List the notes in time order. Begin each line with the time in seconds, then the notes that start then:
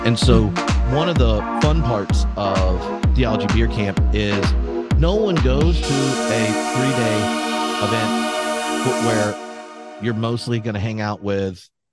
0.22 A#3 D4 F4 D5 F5, kick
0.57 A#3 D4 F4 D5 F5, clap
0.69 kick, clap
0.92 A#3 D4 F4 D5 G#5
1.16 kick
1.39 A#3 D4 F4 D5 G#5
1.63 kick, clap
1.74 A#3 D4 F4 D5 F5
2.10 G#3 B3 F4 B4 F5, kick
2.45 G#3 B3 F4 B4 D#5
2.56 kick, clap
2.80 G#3 B3 F4 B4 G#5
3.03 kick
3.27 G#3 B3 F4 B4 G#5
3.50 kick, clap
3.62 G#3 B3 F4 B4 F5
3.97 G#3 B3 F4 B4 F5, kick
4.32 G#3 B3 F4 B4 D#5, clap
4.44 kick, clap
4.67 G#3 B3 F4 B4 G#5
4.91 kick
5.14 G#3 B3 F4 B4 G#5
5.38 kick, clap
5.49 G#3 B3 F4 B4 F5
5.61 A#3 D#4 F#4 D#5 F#5, kick, crash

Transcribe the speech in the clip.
and so mm-hmm. one of the fun parts of theology beer camp is no one goes to a three day event where you're mostly going to hang out with